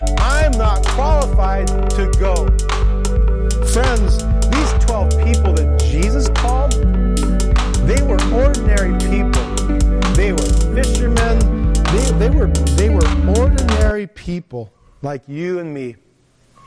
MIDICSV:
0, 0, Header, 1, 5, 480
1, 0, Start_track
1, 0, Tempo, 458015
1, 1395, Time_signature, 4, 2, 24, 8
1, 14581, End_track
2, 0, Start_track
2, 0, Title_t, "Ambient pad"
2, 0, Program_c, 0, 92
2, 0, Note_on_c, 0, 55, 85
2, 0, Note_on_c, 0, 62, 92
2, 0, Note_on_c, 0, 67, 75
2, 0, Note_on_c, 0, 69, 87
2, 0, Note_on_c, 0, 76, 85
2, 0, Note_on_c, 0, 78, 69
2, 305, Note_on_c, 0, 71, 82
2, 1011, Note_off_c, 0, 62, 0
2, 1012, Note_off_c, 0, 76, 0
2, 3315, Note_off_c, 0, 55, 0
2, 3315, Note_off_c, 0, 78, 0
2, 3315, Note_on_c, 0, 57, 73
2, 4084, Note_off_c, 0, 67, 0
2, 4097, Note_on_c, 0, 74, 72
2, 4179, Note_on_c, 0, 79, 70
2, 5234, Note_on_c, 0, 62, 88
2, 5235, Note_off_c, 0, 57, 0
2, 5235, Note_off_c, 0, 74, 0
2, 5235, Note_off_c, 0, 79, 0
2, 5619, Note_off_c, 0, 71, 0
2, 5667, Note_on_c, 0, 76, 65
2, 6196, Note_on_c, 0, 57, 80
2, 6579, Note_off_c, 0, 62, 0
2, 6579, Note_off_c, 0, 76, 0
2, 6625, Note_on_c, 0, 71, 77
2, 6626, Note_on_c, 0, 74, 86
2, 7155, Note_off_c, 0, 57, 0
2, 7155, Note_on_c, 0, 55, 89
2, 7283, Note_on_c, 0, 67, 76
2, 8381, Note_on_c, 0, 78, 96
2, 8565, Note_off_c, 0, 74, 0
2, 10995, Note_off_c, 0, 55, 0
2, 10995, Note_off_c, 0, 78, 0
2, 10996, Note_on_c, 0, 57, 94
2, 11485, Note_on_c, 0, 79, 85
2, 11763, Note_off_c, 0, 67, 0
2, 11859, Note_on_c, 0, 74, 87
2, 12913, Note_on_c, 0, 62, 96
2, 12915, Note_off_c, 0, 57, 0
2, 12915, Note_off_c, 0, 74, 0
2, 12915, Note_off_c, 0, 79, 0
2, 13266, Note_on_c, 0, 78, 87
2, 13313, Note_on_c, 0, 73, 92
2, 13682, Note_off_c, 0, 71, 0
2, 13778, Note_on_c, 0, 76, 73
2, 14581, Note_off_c, 0, 62, 0
2, 14581, Note_off_c, 0, 69, 0
2, 14581, Note_off_c, 0, 73, 0
2, 14581, Note_off_c, 0, 76, 0
2, 14581, Note_off_c, 0, 78, 0
2, 14581, End_track
3, 0, Start_track
3, 0, Title_t, "Synth pluck"
3, 0, Program_c, 1, 84
3, 7156, Note_on_c, 1, 54, 103
3, 7224, Note_off_c, 1, 54, 0
3, 7275, Note_on_c, 1, 59, 77
3, 7344, Note_off_c, 1, 59, 0
3, 7395, Note_on_c, 1, 54, 74
3, 7498, Note_off_c, 1, 54, 0
3, 7516, Note_on_c, 1, 62, 76
3, 7618, Note_off_c, 1, 62, 0
3, 7635, Note_on_c, 1, 54, 96
3, 7704, Note_off_c, 1, 54, 0
3, 7876, Note_on_c, 1, 59, 80
3, 7978, Note_off_c, 1, 59, 0
3, 8115, Note_on_c, 1, 54, 87
3, 8218, Note_off_c, 1, 54, 0
3, 8476, Note_on_c, 1, 62, 98
3, 8578, Note_off_c, 1, 62, 0
3, 8595, Note_on_c, 1, 54, 86
3, 8664, Note_off_c, 1, 54, 0
3, 8714, Note_on_c, 1, 59, 75
3, 8756, Note_off_c, 1, 59, 0
3, 8835, Note_on_c, 1, 54, 101
3, 8903, Note_off_c, 1, 54, 0
3, 8954, Note_on_c, 1, 59, 77
3, 9023, Note_off_c, 1, 59, 0
3, 9074, Note_on_c, 1, 54, 84
3, 9178, Note_off_c, 1, 54, 0
3, 9193, Note_on_c, 1, 62, 79
3, 9297, Note_off_c, 1, 62, 0
3, 9313, Note_on_c, 1, 54, 102
3, 9383, Note_off_c, 1, 54, 0
3, 9555, Note_on_c, 1, 59, 84
3, 9658, Note_off_c, 1, 59, 0
3, 9795, Note_on_c, 1, 54, 80
3, 9898, Note_off_c, 1, 54, 0
3, 10156, Note_on_c, 1, 62, 104
3, 10258, Note_off_c, 1, 62, 0
3, 10277, Note_on_c, 1, 54, 81
3, 10344, Note_off_c, 1, 54, 0
3, 10396, Note_on_c, 1, 59, 73
3, 10437, Note_off_c, 1, 59, 0
3, 10515, Note_on_c, 1, 54, 98
3, 10583, Note_off_c, 1, 54, 0
3, 10635, Note_on_c, 1, 59, 78
3, 10704, Note_off_c, 1, 59, 0
3, 10755, Note_on_c, 1, 54, 74
3, 10858, Note_off_c, 1, 54, 0
3, 10876, Note_on_c, 1, 62, 75
3, 10978, Note_off_c, 1, 62, 0
3, 10996, Note_on_c, 1, 52, 100
3, 11064, Note_off_c, 1, 52, 0
3, 11235, Note_on_c, 1, 57, 77
3, 11338, Note_off_c, 1, 57, 0
3, 11474, Note_on_c, 1, 52, 80
3, 11577, Note_off_c, 1, 52, 0
3, 11835, Note_on_c, 1, 62, 102
3, 11938, Note_off_c, 1, 62, 0
3, 11955, Note_on_c, 1, 52, 85
3, 12024, Note_off_c, 1, 52, 0
3, 12076, Note_on_c, 1, 57, 80
3, 12117, Note_off_c, 1, 57, 0
3, 12196, Note_on_c, 1, 52, 107
3, 12264, Note_off_c, 1, 52, 0
3, 12316, Note_on_c, 1, 57, 75
3, 12384, Note_off_c, 1, 57, 0
3, 12436, Note_on_c, 1, 52, 82
3, 12538, Note_off_c, 1, 52, 0
3, 12556, Note_on_c, 1, 62, 76
3, 12658, Note_off_c, 1, 62, 0
3, 12675, Note_on_c, 1, 52, 101
3, 12744, Note_off_c, 1, 52, 0
3, 12915, Note_on_c, 1, 61, 88
3, 13018, Note_off_c, 1, 61, 0
3, 13155, Note_on_c, 1, 54, 78
3, 13258, Note_off_c, 1, 54, 0
3, 13514, Note_on_c, 1, 62, 101
3, 13618, Note_off_c, 1, 62, 0
3, 13634, Note_on_c, 1, 54, 77
3, 13703, Note_off_c, 1, 54, 0
3, 13754, Note_on_c, 1, 61, 76
3, 13796, Note_off_c, 1, 61, 0
3, 13873, Note_on_c, 1, 54, 106
3, 13943, Note_off_c, 1, 54, 0
3, 13993, Note_on_c, 1, 61, 78
3, 14063, Note_off_c, 1, 61, 0
3, 14113, Note_on_c, 1, 62, 81
3, 14155, Note_off_c, 1, 62, 0
3, 14234, Note_on_c, 1, 66, 76
3, 14303, Note_off_c, 1, 66, 0
3, 14355, Note_on_c, 1, 57, 83
3, 14423, Note_off_c, 1, 57, 0
3, 14581, End_track
4, 0, Start_track
4, 0, Title_t, "Sub bass"
4, 0, Program_c, 2, 38
4, 0, Note_on_c, 2, 31, 87
4, 3291, Note_off_c, 2, 31, 0
4, 3315, Note_on_c, 2, 33, 87
4, 5211, Note_off_c, 2, 33, 0
4, 5234, Note_on_c, 2, 38, 90
4, 6170, Note_off_c, 2, 38, 0
4, 6194, Note_on_c, 2, 33, 86
4, 7130, Note_off_c, 2, 33, 0
4, 7155, Note_on_c, 2, 31, 89
4, 10971, Note_off_c, 2, 31, 0
4, 10996, Note_on_c, 2, 33, 89
4, 12891, Note_off_c, 2, 33, 0
4, 12915, Note_on_c, 2, 38, 87
4, 14581, Note_off_c, 2, 38, 0
4, 14581, End_track
5, 0, Start_track
5, 0, Title_t, "Drums"
5, 74, Note_on_c, 9, 42, 50
5, 179, Note_off_c, 9, 42, 0
5, 195, Note_on_c, 9, 36, 81
5, 195, Note_on_c, 9, 37, 51
5, 195, Note_on_c, 9, 39, 117
5, 299, Note_off_c, 9, 36, 0
5, 300, Note_off_c, 9, 37, 0
5, 300, Note_off_c, 9, 39, 0
5, 315, Note_on_c, 9, 42, 52
5, 339, Note_off_c, 9, 42, 0
5, 339, Note_on_c, 9, 42, 46
5, 364, Note_off_c, 9, 42, 0
5, 364, Note_on_c, 9, 42, 37
5, 388, Note_off_c, 9, 42, 0
5, 388, Note_on_c, 9, 42, 31
5, 412, Note_off_c, 9, 42, 0
5, 412, Note_on_c, 9, 42, 24
5, 435, Note_on_c, 9, 36, 82
5, 436, Note_on_c, 9, 37, 50
5, 517, Note_off_c, 9, 42, 0
5, 539, Note_off_c, 9, 36, 0
5, 541, Note_off_c, 9, 37, 0
5, 556, Note_on_c, 9, 42, 49
5, 661, Note_off_c, 9, 42, 0
5, 674, Note_on_c, 9, 36, 104
5, 675, Note_on_c, 9, 37, 70
5, 779, Note_off_c, 9, 36, 0
5, 780, Note_off_c, 9, 37, 0
5, 795, Note_on_c, 9, 42, 28
5, 875, Note_off_c, 9, 42, 0
5, 875, Note_on_c, 9, 42, 37
5, 914, Note_on_c, 9, 37, 49
5, 914, Note_on_c, 9, 39, 113
5, 954, Note_off_c, 9, 42, 0
5, 954, Note_on_c, 9, 42, 45
5, 1019, Note_off_c, 9, 37, 0
5, 1019, Note_off_c, 9, 39, 0
5, 1059, Note_off_c, 9, 42, 0
5, 1155, Note_on_c, 9, 36, 81
5, 1259, Note_off_c, 9, 36, 0
5, 1275, Note_on_c, 9, 37, 46
5, 1275, Note_on_c, 9, 42, 62
5, 1380, Note_off_c, 9, 37, 0
5, 1380, Note_off_c, 9, 42, 0
5, 1395, Note_on_c, 9, 36, 98
5, 1499, Note_off_c, 9, 36, 0
5, 1515, Note_on_c, 9, 37, 70
5, 1620, Note_off_c, 9, 37, 0
5, 1755, Note_on_c, 9, 37, 21
5, 1755, Note_on_c, 9, 42, 57
5, 1795, Note_off_c, 9, 37, 0
5, 1795, Note_on_c, 9, 37, 26
5, 1835, Note_off_c, 9, 37, 0
5, 1835, Note_on_c, 9, 37, 30
5, 1859, Note_off_c, 9, 42, 0
5, 1875, Note_off_c, 9, 37, 0
5, 1875, Note_on_c, 9, 37, 33
5, 1915, Note_off_c, 9, 37, 0
5, 1915, Note_on_c, 9, 37, 40
5, 1956, Note_off_c, 9, 37, 0
5, 1956, Note_on_c, 9, 37, 42
5, 1995, Note_on_c, 9, 42, 47
5, 2061, Note_off_c, 9, 37, 0
5, 2100, Note_off_c, 9, 42, 0
5, 2235, Note_on_c, 9, 36, 78
5, 2235, Note_on_c, 9, 42, 56
5, 2340, Note_off_c, 9, 36, 0
5, 2340, Note_off_c, 9, 42, 0
5, 2355, Note_on_c, 9, 37, 78
5, 2460, Note_off_c, 9, 37, 0
5, 2475, Note_on_c, 9, 42, 46
5, 2580, Note_off_c, 9, 42, 0
5, 2595, Note_on_c, 9, 36, 102
5, 2595, Note_on_c, 9, 37, 51
5, 2700, Note_off_c, 9, 36, 0
5, 2700, Note_off_c, 9, 37, 0
5, 2715, Note_on_c, 9, 42, 59
5, 2820, Note_off_c, 9, 42, 0
5, 2835, Note_on_c, 9, 39, 105
5, 2940, Note_off_c, 9, 39, 0
5, 2955, Note_on_c, 9, 36, 76
5, 2955, Note_on_c, 9, 37, 48
5, 3059, Note_off_c, 9, 37, 0
5, 3060, Note_off_c, 9, 36, 0
5, 3195, Note_on_c, 9, 37, 74
5, 3195, Note_on_c, 9, 42, 62
5, 3300, Note_off_c, 9, 37, 0
5, 3300, Note_off_c, 9, 42, 0
5, 3315, Note_on_c, 9, 36, 95
5, 3420, Note_off_c, 9, 36, 0
5, 3435, Note_on_c, 9, 37, 52
5, 3540, Note_off_c, 9, 37, 0
5, 3674, Note_on_c, 9, 42, 59
5, 3779, Note_off_c, 9, 42, 0
5, 3795, Note_on_c, 9, 37, 51
5, 3899, Note_off_c, 9, 37, 0
5, 3915, Note_on_c, 9, 42, 50
5, 4020, Note_off_c, 9, 42, 0
5, 4035, Note_on_c, 9, 36, 80
5, 4035, Note_on_c, 9, 37, 84
5, 4035, Note_on_c, 9, 39, 111
5, 4140, Note_off_c, 9, 36, 0
5, 4140, Note_off_c, 9, 37, 0
5, 4140, Note_off_c, 9, 39, 0
5, 4154, Note_on_c, 9, 42, 63
5, 4259, Note_off_c, 9, 42, 0
5, 4274, Note_on_c, 9, 37, 55
5, 4275, Note_on_c, 9, 36, 74
5, 4379, Note_off_c, 9, 37, 0
5, 4380, Note_off_c, 9, 36, 0
5, 4395, Note_on_c, 9, 42, 50
5, 4500, Note_off_c, 9, 42, 0
5, 4515, Note_on_c, 9, 36, 94
5, 4620, Note_off_c, 9, 36, 0
5, 4635, Note_on_c, 9, 37, 51
5, 4635, Note_on_c, 9, 42, 62
5, 4739, Note_off_c, 9, 37, 0
5, 4739, Note_off_c, 9, 42, 0
5, 4755, Note_on_c, 9, 39, 107
5, 4784, Note_off_c, 9, 39, 0
5, 4784, Note_on_c, 9, 39, 89
5, 4814, Note_off_c, 9, 39, 0
5, 4814, Note_on_c, 9, 39, 69
5, 4845, Note_off_c, 9, 39, 0
5, 4845, Note_on_c, 9, 39, 56
5, 4875, Note_off_c, 9, 39, 0
5, 4875, Note_on_c, 9, 37, 77
5, 4875, Note_on_c, 9, 39, 46
5, 4905, Note_off_c, 9, 39, 0
5, 4905, Note_on_c, 9, 39, 37
5, 4934, Note_off_c, 9, 39, 0
5, 4934, Note_on_c, 9, 39, 30
5, 4964, Note_off_c, 9, 39, 0
5, 4964, Note_on_c, 9, 39, 24
5, 4979, Note_off_c, 9, 37, 0
5, 4995, Note_on_c, 9, 36, 78
5, 5069, Note_off_c, 9, 39, 0
5, 5100, Note_off_c, 9, 36, 0
5, 5114, Note_on_c, 9, 37, 52
5, 5114, Note_on_c, 9, 42, 66
5, 5219, Note_off_c, 9, 37, 0
5, 5219, Note_off_c, 9, 42, 0
5, 5354, Note_on_c, 9, 42, 36
5, 5459, Note_off_c, 9, 42, 0
5, 5474, Note_on_c, 9, 37, 55
5, 5579, Note_off_c, 9, 37, 0
5, 5595, Note_on_c, 9, 42, 65
5, 5699, Note_off_c, 9, 42, 0
5, 5714, Note_on_c, 9, 37, 79
5, 5819, Note_off_c, 9, 37, 0
5, 5835, Note_on_c, 9, 42, 51
5, 5940, Note_off_c, 9, 42, 0
5, 6074, Note_on_c, 9, 37, 50
5, 6074, Note_on_c, 9, 42, 62
5, 6179, Note_off_c, 9, 37, 0
5, 6179, Note_off_c, 9, 42, 0
5, 6315, Note_on_c, 9, 37, 52
5, 6315, Note_on_c, 9, 42, 51
5, 6420, Note_off_c, 9, 37, 0
5, 6420, Note_off_c, 9, 42, 0
5, 6555, Note_on_c, 9, 37, 81
5, 6659, Note_off_c, 9, 37, 0
5, 6674, Note_on_c, 9, 39, 109
5, 6779, Note_off_c, 9, 39, 0
5, 6794, Note_on_c, 9, 37, 52
5, 6794, Note_on_c, 9, 42, 35
5, 6899, Note_off_c, 9, 37, 0
5, 6899, Note_off_c, 9, 42, 0
5, 7035, Note_on_c, 9, 42, 65
5, 7139, Note_off_c, 9, 42, 0
5, 7155, Note_on_c, 9, 36, 105
5, 7260, Note_off_c, 9, 36, 0
5, 7275, Note_on_c, 9, 37, 52
5, 7379, Note_off_c, 9, 37, 0
5, 7514, Note_on_c, 9, 46, 72
5, 7575, Note_on_c, 9, 37, 80
5, 7619, Note_off_c, 9, 46, 0
5, 7679, Note_off_c, 9, 37, 0
5, 7755, Note_on_c, 9, 37, 54
5, 7755, Note_on_c, 9, 42, 53
5, 7860, Note_off_c, 9, 37, 0
5, 7860, Note_off_c, 9, 42, 0
5, 7875, Note_on_c, 9, 36, 86
5, 7935, Note_on_c, 9, 39, 126
5, 7980, Note_off_c, 9, 36, 0
5, 8040, Note_off_c, 9, 39, 0
5, 8114, Note_on_c, 9, 37, 56
5, 8114, Note_on_c, 9, 42, 87
5, 8115, Note_on_c, 9, 36, 80
5, 8219, Note_off_c, 9, 37, 0
5, 8219, Note_off_c, 9, 42, 0
5, 8220, Note_off_c, 9, 36, 0
5, 8354, Note_on_c, 9, 37, 84
5, 8354, Note_on_c, 9, 42, 102
5, 8355, Note_on_c, 9, 36, 103
5, 8459, Note_off_c, 9, 37, 0
5, 8459, Note_off_c, 9, 42, 0
5, 8460, Note_off_c, 9, 36, 0
5, 8594, Note_on_c, 9, 37, 55
5, 8594, Note_on_c, 9, 39, 118
5, 8594, Note_on_c, 9, 42, 56
5, 8699, Note_off_c, 9, 37, 0
5, 8699, Note_off_c, 9, 39, 0
5, 8699, Note_off_c, 9, 42, 0
5, 8836, Note_on_c, 9, 36, 86
5, 8941, Note_off_c, 9, 36, 0
5, 8954, Note_on_c, 9, 37, 55
5, 8954, Note_on_c, 9, 42, 85
5, 9059, Note_off_c, 9, 37, 0
5, 9059, Note_off_c, 9, 42, 0
5, 9076, Note_on_c, 9, 36, 113
5, 9181, Note_off_c, 9, 36, 0
5, 9195, Note_on_c, 9, 37, 78
5, 9195, Note_on_c, 9, 42, 96
5, 9300, Note_off_c, 9, 37, 0
5, 9300, Note_off_c, 9, 42, 0
5, 9434, Note_on_c, 9, 37, 50
5, 9434, Note_on_c, 9, 46, 73
5, 9539, Note_off_c, 9, 37, 0
5, 9539, Note_off_c, 9, 46, 0
5, 9795, Note_on_c, 9, 37, 55
5, 9795, Note_on_c, 9, 39, 127
5, 9795, Note_on_c, 9, 42, 86
5, 9796, Note_on_c, 9, 36, 91
5, 9900, Note_off_c, 9, 37, 0
5, 9900, Note_off_c, 9, 39, 0
5, 9900, Note_off_c, 9, 42, 0
5, 9901, Note_off_c, 9, 36, 0
5, 10034, Note_on_c, 9, 37, 83
5, 10034, Note_on_c, 9, 42, 104
5, 10139, Note_off_c, 9, 37, 0
5, 10139, Note_off_c, 9, 42, 0
5, 10276, Note_on_c, 9, 36, 113
5, 10276, Note_on_c, 9, 37, 53
5, 10276, Note_on_c, 9, 42, 54
5, 10381, Note_off_c, 9, 36, 0
5, 10381, Note_off_c, 9, 37, 0
5, 10381, Note_off_c, 9, 42, 0
5, 10516, Note_on_c, 9, 39, 122
5, 10620, Note_off_c, 9, 39, 0
5, 10636, Note_on_c, 9, 36, 92
5, 10636, Note_on_c, 9, 37, 23
5, 10636, Note_on_c, 9, 42, 83
5, 10667, Note_off_c, 9, 37, 0
5, 10667, Note_on_c, 9, 37, 29
5, 10697, Note_off_c, 9, 37, 0
5, 10697, Note_on_c, 9, 37, 35
5, 10726, Note_off_c, 9, 37, 0
5, 10726, Note_on_c, 9, 37, 43
5, 10741, Note_off_c, 9, 36, 0
5, 10741, Note_off_c, 9, 42, 0
5, 10831, Note_off_c, 9, 37, 0
5, 10876, Note_on_c, 9, 37, 79
5, 10876, Note_on_c, 9, 42, 94
5, 10916, Note_off_c, 9, 42, 0
5, 10916, Note_on_c, 9, 42, 74
5, 10956, Note_off_c, 9, 42, 0
5, 10956, Note_on_c, 9, 42, 65
5, 10981, Note_off_c, 9, 37, 0
5, 10996, Note_on_c, 9, 36, 112
5, 10997, Note_off_c, 9, 42, 0
5, 10997, Note_on_c, 9, 42, 51
5, 11036, Note_off_c, 9, 42, 0
5, 11036, Note_on_c, 9, 42, 44
5, 11076, Note_off_c, 9, 42, 0
5, 11076, Note_on_c, 9, 42, 36
5, 11101, Note_off_c, 9, 36, 0
5, 11116, Note_off_c, 9, 42, 0
5, 11116, Note_on_c, 9, 37, 49
5, 11116, Note_on_c, 9, 42, 51
5, 11220, Note_off_c, 9, 37, 0
5, 11220, Note_off_c, 9, 42, 0
5, 11355, Note_on_c, 9, 46, 75
5, 11460, Note_off_c, 9, 46, 0
5, 11475, Note_on_c, 9, 37, 50
5, 11475, Note_on_c, 9, 42, 80
5, 11580, Note_off_c, 9, 37, 0
5, 11580, Note_off_c, 9, 42, 0
5, 11715, Note_on_c, 9, 37, 77
5, 11715, Note_on_c, 9, 39, 127
5, 11715, Note_on_c, 9, 42, 100
5, 11716, Note_on_c, 9, 36, 91
5, 11819, Note_off_c, 9, 37, 0
5, 11819, Note_off_c, 9, 39, 0
5, 11819, Note_off_c, 9, 42, 0
5, 11821, Note_off_c, 9, 36, 0
5, 11954, Note_on_c, 9, 37, 51
5, 11954, Note_on_c, 9, 42, 55
5, 11956, Note_on_c, 9, 36, 91
5, 12059, Note_off_c, 9, 37, 0
5, 12059, Note_off_c, 9, 42, 0
5, 12061, Note_off_c, 9, 36, 0
5, 12196, Note_on_c, 9, 36, 109
5, 12300, Note_off_c, 9, 36, 0
5, 12314, Note_on_c, 9, 42, 79
5, 12419, Note_off_c, 9, 42, 0
5, 12434, Note_on_c, 9, 39, 123
5, 12539, Note_off_c, 9, 39, 0
5, 12555, Note_on_c, 9, 37, 70
5, 12555, Note_on_c, 9, 42, 42
5, 12579, Note_off_c, 9, 42, 0
5, 12579, Note_on_c, 9, 42, 51
5, 12595, Note_off_c, 9, 37, 0
5, 12595, Note_on_c, 9, 37, 57
5, 12603, Note_off_c, 9, 42, 0
5, 12603, Note_on_c, 9, 42, 61
5, 12627, Note_off_c, 9, 42, 0
5, 12627, Note_on_c, 9, 42, 67
5, 12636, Note_off_c, 9, 37, 0
5, 12636, Note_on_c, 9, 37, 46
5, 12652, Note_off_c, 9, 42, 0
5, 12652, Note_on_c, 9, 42, 81
5, 12675, Note_off_c, 9, 37, 0
5, 12675, Note_on_c, 9, 37, 44
5, 12715, Note_off_c, 9, 37, 0
5, 12715, Note_on_c, 9, 37, 36
5, 12756, Note_off_c, 9, 37, 0
5, 12756, Note_on_c, 9, 37, 28
5, 12757, Note_off_c, 9, 42, 0
5, 12795, Note_off_c, 9, 37, 0
5, 12795, Note_on_c, 9, 37, 54
5, 12900, Note_off_c, 9, 37, 0
5, 12915, Note_on_c, 9, 36, 109
5, 13020, Note_off_c, 9, 36, 0
5, 13154, Note_on_c, 9, 37, 46
5, 13154, Note_on_c, 9, 42, 80
5, 13184, Note_off_c, 9, 37, 0
5, 13184, Note_on_c, 9, 37, 37
5, 13214, Note_off_c, 9, 37, 0
5, 13214, Note_on_c, 9, 37, 31
5, 13245, Note_off_c, 9, 37, 0
5, 13245, Note_on_c, 9, 37, 27
5, 13259, Note_off_c, 9, 42, 0
5, 13276, Note_off_c, 9, 37, 0
5, 13276, Note_on_c, 9, 37, 21
5, 13276, Note_on_c, 9, 46, 77
5, 13335, Note_off_c, 9, 37, 0
5, 13335, Note_on_c, 9, 37, 13
5, 13366, Note_off_c, 9, 37, 0
5, 13366, Note_on_c, 9, 37, 12
5, 13380, Note_off_c, 9, 46, 0
5, 13395, Note_off_c, 9, 37, 0
5, 13395, Note_on_c, 9, 37, 72
5, 13395, Note_on_c, 9, 42, 88
5, 13500, Note_off_c, 9, 37, 0
5, 13500, Note_off_c, 9, 42, 0
5, 13634, Note_on_c, 9, 42, 54
5, 13635, Note_on_c, 9, 36, 90
5, 13664, Note_on_c, 9, 39, 104
5, 13682, Note_on_c, 9, 37, 34
5, 13694, Note_off_c, 9, 39, 0
5, 13694, Note_on_c, 9, 39, 85
5, 13707, Note_off_c, 9, 37, 0
5, 13707, Note_on_c, 9, 37, 26
5, 13725, Note_off_c, 9, 39, 0
5, 13725, Note_on_c, 9, 39, 68
5, 13731, Note_off_c, 9, 37, 0
5, 13731, Note_on_c, 9, 37, 23
5, 13739, Note_off_c, 9, 36, 0
5, 13739, Note_off_c, 9, 42, 0
5, 13830, Note_off_c, 9, 39, 0
5, 13835, Note_off_c, 9, 37, 0
5, 13995, Note_on_c, 9, 37, 51
5, 13995, Note_on_c, 9, 42, 75
5, 14099, Note_off_c, 9, 37, 0
5, 14099, Note_off_c, 9, 42, 0
5, 14115, Note_on_c, 9, 36, 111
5, 14220, Note_off_c, 9, 36, 0
5, 14234, Note_on_c, 9, 37, 74
5, 14234, Note_on_c, 9, 42, 91
5, 14339, Note_off_c, 9, 37, 0
5, 14339, Note_off_c, 9, 42, 0
5, 14355, Note_on_c, 9, 39, 125
5, 14459, Note_off_c, 9, 39, 0
5, 14475, Note_on_c, 9, 36, 88
5, 14476, Note_on_c, 9, 37, 49
5, 14476, Note_on_c, 9, 42, 50
5, 14579, Note_off_c, 9, 36, 0
5, 14580, Note_off_c, 9, 37, 0
5, 14580, Note_off_c, 9, 42, 0
5, 14581, End_track
0, 0, End_of_file